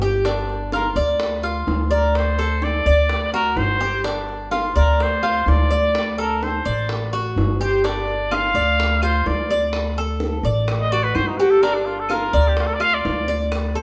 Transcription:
0.00 0.90 G1 medium
0.00 0.25 G4 medium
0.00 high bongo soft
0.25 0.71 D4 medium
0.25 high bongo medium
0.49 0.61 G4 soft
0.49 high bongo soft
0.72 0.96 F4 medium
0.72 0.89 A#4 medium
0.72 high bongo medium
0.96 1.63 D2 medium
0.96 1.42 D5 medium
1.20 high bongo medium
1.43 1.90 F4 medium
1.43 high bongo soft
1.67 2.80 D2 medium
1.67 high bongo soft
1.67 low bongo medium
1.91 2.18 A#4 medium
1.91 2.37 D5 medium
1.91 high bongo soft
2.15 2.65 C5 medium
2.15 high bongo medium
2.38 2.85 A4 medium
2.38 high bongo soft
2.62 3.33 D5 loud
2.62 high bongo medium
2.86 3.53 D2 medium
2.86 3.32 D5 medium
3.09 high bongo medium
3.32 3.80 F#4 medium
3.32 3.59 A#4 medium
3.32 high bongo soft
3.56 4.69 G1 medium
3.56 4.05 C5 medium
3.56 high bongo soft
3.56 low bongo medium
3.80 4.04 G4 medium
3.80 high bongo soft
4.04 4.50 D4 medium
4.04 high bongo medium
4.29 high bongo soft
4.51 4.75 F4 medium
4.51 high bongo medium
4.76 5.43 D2 loud
4.76 5.04 A#4 medium
4.76 5.22 D5 medium
5.00 5.50 C5 medium
5.00 high bongo medium
5.23 5.69 F4 medium
5.23 high bongo soft
5.46 6.59 D2 medium
5.46 6.18 D5 loud
5.46 high bongo soft
5.46 low bongo medium
5.71 6.17 D5 medium
5.71 high bongo soft
5.95 high bongo medium
6.18 6.64 A4 medium
6.18 6.45 A#4 medium
6.18 high bongo soft
6.43 6.90 C5 medium
6.43 high bongo medium
6.65 7.33 A1 medium
6.65 7.11 D5 medium
6.89 high bongo medium
7.13 7.59 F#4 medium
7.13 high bongo soft
7.36 8.48 G1 medium
7.36 high bongo soft
7.36 low bongo medium
7.61 7.83 G4 medium
7.61 7.88 C5 medium
7.61 high bongo soft
7.84 8.30 D4 medium
7.84 8.36 D5 medium
7.84 high bongo medium
8.08 high bongo soft
8.31 8.54 F4 medium
8.31 9.03 F5 loud
8.31 high bongo medium
8.31 claves medium
8.54 9.22 D2 medium
8.54 9.01 D5 medium
8.80 high bongo medium
9.02 9.48 F4 medium
9.02 9.29 C5 medium
9.02 high bongo soft
9.02 claves medium
9.26 10.38 D2 medium
9.26 9.74 D5 medium
9.26 high bongo soft
9.26 low bongo medium
9.50 9.96 D5 medium
9.50 high bongo soft
9.73 high bongo medium
9.73 claves medium
9.96 10.43 A4 medium
9.96 high bongo soft
10.20 high bongo medium
10.43 11.11 A1 medium
10.43 10.90 D5 medium
10.68 high bongo medium
10.68 claves medium
10.80 10.93 D#5 medium
10.91 11.38 F#4 medium
10.91 11.05 D5 loud
10.91 high bongo soft
11.03 11.17 B4 medium
11.15 12.27 G1 medium
11.15 11.29 C5 loud
11.15 high bongo soft
11.15 low bongo medium
11.15 claves medium
11.28 11.39 D#4 medium
11.37 11.52 F#4 medium
11.37 11.62 G4 medium
11.37 high bongo soft
11.50 11.64 A4 medium
11.62 12.09 D4 medium
11.62 11.76 A#4 loud
11.62 high bongo medium
11.75 11.87 D4 medium
11.86 12.01 F4 medium
11.86 high bongo soft
12.00 12.14 A4 medium
12.09 12.33 F4 medium
12.09 12.49 A#4 loud
12.09 high bongo medium
12.09 claves medium
12.33 13.00 D2 loud
12.33 12.79 D5 medium
12.48 12.62 G4 medium
12.57 12.68 F4 medium
12.57 high bongo medium
12.67 12.76 A4 medium
12.74 12.83 D5 medium
12.80 13.26 F4 medium
12.80 12.96 F5 loud
12.80 high bongo soft
12.80 claves medium
12.94 13.41 D5 medium
13.05 13.82 D2 medium
13.05 high bongo soft
13.05 low bongo medium
13.28 13.74 D5 medium
13.28 high bongo soft
13.52 high bongo medium
13.52 claves medium
13.75 13.82 A4 medium
13.75 13.82 C5 medium
13.75 high bongo soft

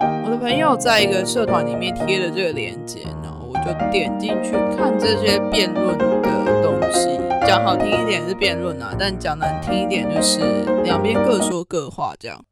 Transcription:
0.01 0.36 D#3 soft
0.01 0.37 A#3 soft
0.01 0.37 G4 soft
0.01 0.47 D#5 medium
0.01 0.30 G5 medium
0.49 0.98 C3 soft
0.49 0.95 D#3 soft
0.49 0.95 G#3 soft
0.49 0.96 G#4 soft
0.49 0.84 C5 medium
0.49 0.83 F5 medium
0.86 0.99 D#5 medium
0.98 1.47 A#2 soft
0.98 1.45 D#3 soft
0.98 1.46 A#3 soft
0.98 1.46 G4 soft
0.98 1.21 A#4 soft
0.98 1.21 D5 medium
1.23 1.36 A#4 medium
1.36 1.49 C5 medium
1.48 1.99 A#2 medium
1.48 1.97 F3 soft
1.48 1.97 A#3 soft
1.48 1.97 G#4 soft
1.48 1.73 A#4 medium
1.48 1.72 D5 medium
1.74 1.88 D#5 medium
1.87 2.01 F5 medium
2.00 2.37 D#3 soft
2.00 2.42 A#3 soft
2.00 2.43 G4 soft
2.00 3.26 A#4 medium
2.00 3.26 D#5 medium
2.52 2.89 A#2 soft
3.05 3.40 D#2 medium
3.55 3.80 D#2 medium
3.55 3.68 G5 medium
3.68 3.81 D#5 medium
3.79 3.98 G3 soft
3.79 3.99 A#3 soft
3.79 3.99 D#4 soft
3.79 4.26 D5 medium
3.79 4.29 F5 medium
4.05 4.23 G3 soft
4.05 4.23 A#3 soft
4.05 4.23 D#4 soft
4.29 4.47 G3 soft
4.29 4.47 A#3 soft
4.29 4.47 D#4 soft
4.29 4.53 C5 medium
4.29 4.54 D#5 medium
4.53 4.71 G3 soft
4.53 4.71 A#3 soft
4.53 4.72 D#4 soft
4.53 4.77 A#4 medium
4.53 4.68 D5 medium
4.78 4.96 G3 soft
4.78 4.96 A#3 soft
4.78 4.96 D#4 medium
4.78 5.02 G#4 medium
4.78 5.00 C5 medium
5.02 5.26 G2 medium
5.02 5.14 A#4 medium
5.14 5.27 C5 medium
5.27 5.45 G3 soft
5.27 5.45 A#3 soft
5.27 5.46 D#4 soft
5.27 5.50 A#4 medium
5.27 5.51 D5 medium
5.52 5.69 G3 soft
5.52 5.70 A#3 soft
5.52 5.70 D#4 soft
5.52 5.75 A#4 medium
5.52 5.74 D#5 medium
5.76 5.93 G3 soft
5.76 5.93 A#3 soft
5.76 5.94 D#4 soft
5.76 5.88 D5 medium
5.89 6.00 A#4 medium
6.00 6.17 G3 medium
6.00 6.17 A#3 medium
6.00 6.17 D#4 medium
6.00 6.11 C5 loud
6.12 6.23 G#4 medium
6.23 6.41 G3 medium
6.23 6.41 A#3 medium
6.23 6.41 D#4 medium
6.23 6.46 G4 medium
6.23 6.45 A#4 medium
6.46 6.70 G#2 medium
6.46 6.80 G#4 medium
6.46 6.78 C5 loud
6.70 6.87 F3 medium
6.70 6.88 C4 soft
6.70 6.88 F4 medium
6.82 6.94 D#5 loud
6.94 7.12 F3 soft
6.94 7.12 C4 medium
6.94 7.12 F4 medium
6.94 7.28 C5 medium
6.94 7.30 F5 medium
7.18 7.36 F3 medium
7.18 7.36 C4 medium
7.18 7.36 F4 medium
7.30 7.43 G5 medium
7.42 7.66 A2 medium
7.42 7.77 D5 medium
7.42 7.76 F5 loud
7.67 7.85 F#3 medium
7.67 7.86 C4 medium
7.67 7.86 D#4 medium
7.80 7.91 D#5 medium
7.92 8.27 A#2 medium
7.92 8.32 A#3 soft
7.92 8.33 F4 soft
7.92 8.39 A#4 medium
7.92 8.22 D#5 loud
8.42 8.78 F2 soft
8.42 9.14 A#4 medium
8.42 9.13 D5 medium
8.92 9.27 A#1 medium
9.42 9.67 D#2 medium
9.42 9.67 D#5 medium
9.42 9.65 G5 medium
9.67 9.85 G3 soft
9.67 9.86 A#3 soft
9.67 9.86 D#4 soft
9.67 10.02 D5 medium
9.67 9.90 F5 medium
9.93 10.11 G3 soft
9.93 10.11 A#3 soft
9.93 10.11 D#4 soft
10.03 10.17 D5 medium
10.16 10.35 G3 soft
10.16 10.35 A#3 soft
10.16 10.35 D#4 soft
10.16 10.40 C5 medium
10.16 10.41 D#5 medium
10.41 10.59 G3 medium
10.41 10.59 A#3 medium
10.41 10.59 D#4 medium
10.41 10.65 A#4 medium
10.41 10.56 D5 medium
10.67 10.84 G3 soft
10.67 10.85 A#3 soft
10.67 10.85 D#4 medium
10.67 10.79 C5 medium
10.78 10.90 G#4 medium
10.90 11.14 G2 medium
10.90 11.13 G4 medium
10.90 11.14 A#4 medium
11.14 11.32 G3 soft
11.14 11.33 A#3 soft
11.14 11.33 D#4 medium
11.14 11.38 A#4 medium
11.14 11.29 D5 medium
11.40 11.52 G3 soft
11.40 11.52 A#3 soft
11.40 11.52 D#4 soft
11.40 11.52 A#4 medium
11.40 11.52 D#5 medium

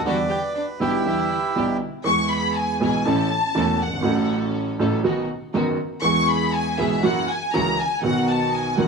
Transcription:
0.05 0.26 E2 medium
0.05 0.26 D3 medium
0.05 0.26 E3 medium
0.05 0.26 G3 medium
0.05 0.27 B3 medium
0.05 0.26 D4 medium
0.05 0.26 E4 medium
0.05 0.27 E4 medium
0.05 0.16 F#4 medium
0.05 0.26 G4 medium
0.05 0.80 B4 medium
0.05 0.53 D5 medium
0.05 0.17 F#5 medium
0.29 0.40 G4 medium
0.29 0.41 G5 medium
0.55 0.66 D4 medium
0.55 0.66 D5 medium
0.80 1.01 B1 medium
0.80 1.01 B2 medium
0.80 1.01 D3 medium
0.80 1.01 G3 medium
0.80 1.01 B3 medium
0.80 1.01 D4 medium
0.80 1.77 E4 medium
0.80 1.01 E4 medium
0.80 1.01 G4 medium
0.80 1.78 G4 medium
0.80 1.77 B4 medium
0.80 1.77 E5 medium
1.05 1.26 E2 medium
1.05 1.26 D3 soft
1.05 1.26 E3 soft
1.05 1.26 G3 soft
1.05 1.26 B3 soft
1.05 1.26 D4 soft
1.05 1.26 E4 soft
1.05 1.27 E4 soft
1.05 1.27 G4 medium
1.55 1.77 B1 medium
1.55 1.77 B2 medium
1.55 1.77 D3 medium
1.55 1.77 G3 medium
1.55 1.77 B3 medium
1.55 1.77 D4 medium
1.55 1.77 E4 medium
1.55 1.77 G4 medium
2.04 2.77 E2 medium
2.04 2.78 E3 medium
2.04 2.77 G#3 medium
2.04 2.78 B3 medium
2.04 2.78 E4 medium
2.04 2.78 G#4 medium
2.04 2.29 C#6 loud
2.30 2.56 B5 medium
2.56 2.81 G#5 medium
2.80 3.02 B1 medium
2.80 3.02 B2 medium
2.80 3.02 E3 medium
2.80 3.02 G#3 medium
2.80 3.02 B3 medium
2.80 3.02 E4 medium
2.80 3.02 G#4 medium
2.80 3.03 G#4 medium
2.80 3.05 G#5 medium
3.05 3.26 A1 medium
3.05 3.27 A2 medium
3.05 3.26 E3 medium
3.05 3.27 A3 medium
3.05 3.27 C#4 medium
3.05 3.27 E4 medium
3.05 3.27 A4 medium
3.05 3.81 A5 medium
3.55 3.76 E1 medium
3.55 3.76 E2 medium
3.55 3.76 E3 medium
3.55 3.76 A3 medium
3.55 3.76 C#4 medium
3.55 3.77 C#4 medium
3.55 3.77 E4 medium
3.55 3.76 A4 medium
3.55 3.77 A4 medium
3.81 4.31 F#5 medium
3.87 3.93 F#1 soft
3.93 3.99 G1 medium
3.98 4.05 G#1 medium
4.02 4.75 A1 medium
4.02 4.75 A2 medium
4.02 4.76 A2 medium
4.02 4.75 F#3 medium
4.02 4.75 A3 medium
4.02 4.76 C#4 medium
4.02 4.76 F#4 medium
4.02 4.76 A4 medium
4.79 5.00 A1 medium
4.79 5.00 A2 medium
4.79 5.00 F#3 medium
4.79 5.00 A3 medium
4.79 5.00 C#4 medium
4.79 5.01 F#4 medium
4.79 5.00 A4 medium
4.79 5.01 A4 medium
5.04 5.25 B1 medium
5.04 5.25 B2 medium
5.04 5.25 D#3 medium
5.04 5.25 F#3 medium
5.04 5.25 B3 medium
5.04 5.25 D#4 medium
5.04 5.25 F#4 medium
5.54 5.75 F#1 medium
5.54 5.75 F#2 medium
5.54 5.75 D#3 medium
5.54 5.75 F#3 medium
5.54 5.75 B3 medium
5.54 5.75 D#4 medium
5.54 5.75 F#4 medium
6.02 6.75 E2 medium
6.02 6.75 E3 medium
6.02 6.75 G#3 medium
6.02 6.75 B3 medium
6.02 6.75 E4 medium
6.02 6.75 G#4 medium
6.02 6.76 G#4 medium
6.02 6.27 C#6 loud
6.29 6.54 B5 medium
6.54 6.79 G#5 medium
6.78 7.00 B1 medium
6.78 7.00 B2 medium
6.78 6.99 E3 medium
6.78 7.00 G#3 medium
6.78 7.00 B3 medium
6.78 7.00 E4 medium
6.78 7.00 G#4 medium
6.78 7.03 E5 medium
7.03 7.24 F#2 medium
7.03 7.24 E3 medium
7.03 7.24 F#3 medium
7.03 7.24 A#3 medium
7.03 7.24 C#4 medium
7.03 7.24 E4 medium
7.03 7.25 F#4 medium
7.03 7.29 F#5 medium
7.29 7.54 G#5 medium
7.53 7.75 C#2 medium
7.53 7.75 C#3 medium
7.53 7.75 E3 medium
7.53 7.74 A#3 medium
7.53 7.75 A#3 medium
7.53 7.75 C#4 medium
7.53 7.74 E4 medium
7.53 7.74 F#4 medium
7.53 7.75 F#4 medium
7.53 7.78 A#5 medium
7.79 8.03 G#5 medium
8.01 8.74 B1 medium
8.01 8.74 B2 medium
8.01 8.73 D#3 medium
8.01 8.74 F#3 medium
8.01 8.75 B3 medium
8.01 8.75 D#4 medium
8.01 8.75 F#4 medium
8.01 8.26 F#5 medium
8.28 8.53 A5 medium
8.53 8.78 G#5 medium
8.76 8.88 F#1 medium
8.76 8.88 F#2 medium
8.76 8.88 D#3 medium
8.76 8.88 F#3 medium
8.76 8.88 B3 medium
8.76 8.88 D#4 medium
8.76 8.88 F#4 medium
8.76 8.88 F#5 medium

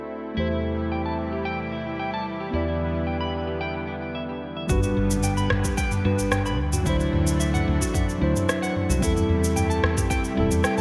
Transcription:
0.00 0.34 D2 medium
0.00 0.33 D3 medium
0.00 2.49 A3 medium
0.00 0.33 C4 medium
0.00 0.35 C4 medium
0.00 0.33 E4 medium
0.00 4.66 E4 medium
0.00 0.34 F#4 medium
0.00 0.35 D5 medium
0.35 2.51 E2 medium
0.35 2.52 C3 medium
0.35 4.66 E3 medium
0.35 4.66 G3 medium
0.35 2.49 A3 medium
0.35 2.50 E4 medium
0.35 0.50 E4 medium
0.35 2.51 G4 medium
0.40 2.52 C5 medium
0.51 0.63 E4 medium
0.92 1.05 G5 medium
1.06 1.17 A5 medium
1.33 1.45 G4 medium
1.45 1.58 G5 medium
1.72 1.85 E4 medium
2.00 2.13 G5 medium
2.14 2.25 A5 medium
2.40 2.53 G4 medium
2.51 4.67 E2 medium
2.51 4.67 D3 medium
2.51 4.65 B3 medium
2.51 4.67 B3 medium
2.51 4.66 E4 medium
2.51 2.66 E4 medium
2.51 4.67 G4 medium
2.56 4.68 D5 medium
2.68 2.79 E4 medium
3.07 3.20 G5 medium
3.21 3.33 B5 medium
3.47 3.60 G4 medium
3.61 3.74 G5 medium
3.87 3.95 E4 medium
4.15 4.23 E5 medium
4.29 4.41 G4 medium
4.57 4.68 E5 medium
4.67 4.92 G1 loud
4.67 6.57 D3 medium
4.67 6.00 G3 loud
4.67 6.57 G3 medium
4.67 6.57 B3 medium
4.67 6.01 D4 medium
4.67 4.82 F#4 loud
4.67 kick loud
4.67 mid tom medium
4.67 shaker medium
4.72 6.03 B4 loud
4.83 4.95 F#4 medium
4.83 shaker soft
4.97 5.47 G1 medium
5.11 mid tom medium
5.11 shaker medium
5.23 5.37 G5 medium
5.23 shaker medium
5.37 5.49 B5 loud
5.37 shaker soft
5.50 5.63 G1 medium
5.50 cross-stick medium
5.50 mid tom medium
5.64 5.77 G4 medium
5.64 kick loud
5.64 shaker medium
5.77 5.91 G5 loud
5.77 kick loud
5.77 shaker medium
5.91 mid tom medium
5.91 shaker soft
6.04 6.17 G2 loud
6.04 6.57 G3 medium
6.04 6.57 D4 medium
6.04 6.17 F#4 medium
6.04 6.58 B4 medium
6.19 6.59 G1 medium
6.19 shaker medium
6.31 6.45 G5 medium
6.31 cross-stick medium
6.31 mid tom medium
6.31 shaker medium
6.46 6.57 B5 loud
6.46 shaker soft
6.59 6.82 D2 medium
6.59 9.00 C3 medium
6.59 9.00 E3 medium
6.59 9.00 A3 medium
6.59 9.00 D4 medium
6.73 6.85 F#4 medium
6.73 mid tom medium
6.73 shaker medium
6.84 7.09 D2 loud
6.84 8.17 F#3 loud
6.84 8.18 D4 medium
6.84 6.99 E4 loud
6.84 8.19 E4 medium
6.84 kick loud
6.84 shaker medium
6.89 8.19 C5 loud
7.00 7.11 E4 medium
7.00 shaker soft
7.13 7.64 D2 medium
7.13 mid tom medium
7.27 shaker medium
7.40 7.53 E5 medium
7.40 shaker medium
7.54 7.66 F#5 loud
7.54 mid tom medium
7.54 shaker soft
7.68 7.79 D2 medium
7.81 7.93 F#4 medium
7.81 kick medium
7.81 shaker medium
7.94 8.07 E5 medium
7.94 kick loud
7.94 mid tom medium
7.94 shaker medium
8.09 shaker soft
8.18 8.33 D2 loud
8.18 8.97 F#3 medium
8.18 8.98 D4 medium
8.18 8.34 E4 medium
8.18 8.99 E4 medium
8.23 9.00 C5 medium
8.36 mid tom medium
8.36 shaker medium
8.49 8.62 E5 medium
8.49 cross-stick medium
8.49 shaker medium
8.62 8.74 F#5 medium
8.62 shaker soft
8.76 mid tom medium
8.89 9.00 C2 medium
8.89 9.02 F#4 medium
8.89 shaker medium
8.99 9.25 E2 loud
8.99 10.81 C3 medium
8.99 10.32 G3 medium
8.99 10.81 G3 medium
8.99 10.81 A3 medium
8.99 10.33 C4 medium
8.99 10.81 E4 medium
8.99 9.15 E4 loud
8.99 10.34 E4 medium
8.99 kick loud
8.99 shaker medium
9.04 10.35 A4 loud
9.16 9.28 E4 medium
9.16 mid tom medium
9.16 shaker soft
9.29 9.80 E2 medium
9.44 shaker medium
9.56 9.69 G5 medium
9.56 mid tom medium
9.56 shaker medium
9.70 9.82 A5 loud
9.70 shaker soft
9.83 9.95 E2 medium
9.83 cross-stick medium
9.97 10.09 G4 medium
9.97 kick loud
9.97 mid tom medium
9.97 shaker medium
10.10 10.23 G5 loud
10.10 kick loud
10.10 shaker medium
10.24 shaker soft
10.35 10.49 E1 loud
10.35 10.81 G3 medium
10.35 10.81 C4 medium
10.35 10.50 E4 medium
10.35 10.81 E4 medium
10.35 mid tom medium
10.40 10.81 A4 medium
10.51 10.62 E2 medium
10.51 shaker medium
10.64 10.77 G5 medium
10.64 cross-stick medium
10.64 shaker medium
10.78 mid tom medium
10.78 shaker soft

